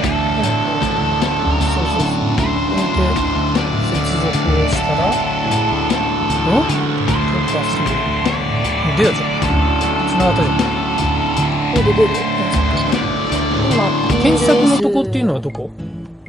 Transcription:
Already playing: F#3 A3 D4 F#4 A4
0.03 D2 A2 D3 A4, kick, closed hi-hat
0.43 A2 D3, closed hi-hat
0.82 D2 A2 D3, kick, closed hi-hat
1.01 D2
1.20 A2 D3 A4, snare, closed hi-hat
1.60 D2 A2 D3, closed hi-hat
1.98 A2 D3, closed hi-hat
2.37 D2 A2 D3 C5, kick, closed hi-hat
2.76 A2 D3, closed hi-hat
3.15 D2 A2 D3, kick, closed hi-hat
3.36 D2
3.54 A2 D3 D5, snare, closed hi-hat
3.93 D2 A2 D3, closed hi-hat
4.33 A2 D3, closed hi-hat
4.72 D2 A2 D3 A4, kick, closed hi-hat
5.12 A2 D3, closed hi-hat
5.51 D2 A2 D3, closed hi-hat
5.71 D2
5.90 A2 D3 A4, snare, closed hi-hat
6.29 D2 A2 D3, closed hi-hat
6.69 A2 D3, closed hi-hat
7.07 D2 A2 D3 E4 C5, kick, closed hi-hat
7.47 A2 D3, closed hi-hat
7.86 D2 A2 D3, kick, closed hi-hat
8.06 D2
8.25 A2 D3 D5, snare, closed hi-hat
8.64 D2 A2 D3, closed hi-hat
9.03 A2 D3, closed hi-hat
9.42 D2 A2 D3 A4, kick, closed hi-hat
9.81 A2 D3, closed hi-hat
10.20 D2 A2 D3, kick, closed hi-hat
10.40 D2
10.59 A2 D3 A4, snare, closed hi-hat
10.98 D2 A2 D3, closed hi-hat
11.36 A2 D3, closed hi-hat
11.75 D2 A2 D3 C5, kick, closed hi-hat
12.14 A2 D3, closed hi-hat
12.53 D2 A2 D3, kick, closed hi-hat
12.74 D2
12.92 A2 D3 D5, snare, closed hi-hat
13.32 D2 A2 D3, closed hi-hat
13.70 A2 D3 C5, closed hi-hat
14.09 D2 A2 D3 D5, kick, closed hi-hat
14.48 A2 D3, closed hi-hat

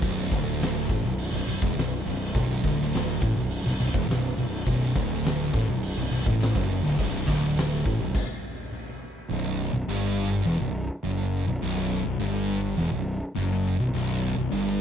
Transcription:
0.02 B0 B1, kick, crash
0.32 D1 D2, kick, crash
0.61 snare, crash
0.89 A1 A2, kick, crash
1.04 B0 B1
1.18 crash
1.34 B0 B1
1.48 B0 B1, crash
1.62 E1 E2, kick, snare
1.76 B0 B1, snare, crash
2.06 B0 B1, crash
2.35 B0 B1, kick, crash
2.64 D1 D2, kick, crash
2.81 snare
2.93 snare, crash
3.22 A1 A2, kick, crash
3.36 B0 B1
3.51 crash
3.65 B0 B1
3.80 B0 B1, crash
3.94 E1 E2, kick, snare
4.09 B0 B1, snare, crash
4.37 B0 B1, crash
4.66 B0 B1, kick, crash
4.96 D1 D2, kick, crash
5.13 snare
5.24 snare, crash
5.54 A1 A2, kick, crash
5.68 B0 B1
5.83 crash
5.97 B0 B1
6.11 B0 B1, crash
6.26 A1 A2, kick, snare
6.41 snare, crash
6.55 F#1 F#2, kick
6.70 crash
6.85 D1 D2
6.99 B0 B1, kick, crash
7.28 D1 D2, kick, crash
7.45 snare
7.56 snare, crash
7.86 A1 A2, kick, crash
8.00 B0 B1
8.15 kick, crash
9.31 B0 B1
9.74 B0 B1
9.88 G1 G2
10.45 E1 E2
10.60 B0 B1
11.04 F#1 F#2
11.47 B0 B1
11.62 B0 B1
12.06 B0 B1
12.20 G1 G2
12.78 E1 E2
12.92 B0 B1
13.35 F#1 F#2
13.80 B0 B1
13.94 B0 B1
14.37 B0 B1
14.52 G1 G2

